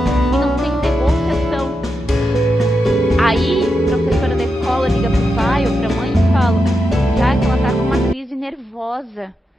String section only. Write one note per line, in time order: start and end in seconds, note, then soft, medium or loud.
2.08 4.09 B4 medium
2.08 4.09 G#5 medium
2.08 4.10 B5 medium
2.08 4.09 C#6 medium
4.11 6.12 C#5 medium
4.11 6.12 F5 medium
4.11 6.12 G5 medium
4.11 6.12 D#6 medium
6.16 8.13 A3 medium
6.16 8.13 E5 medium
6.16 8.13 G5 medium
6.16 8.13 B5 medium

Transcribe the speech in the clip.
e não tem negociação? Aí, professora da escola liga para o pai ou para a mãe e fala: já que ela está com uma crise nervosa,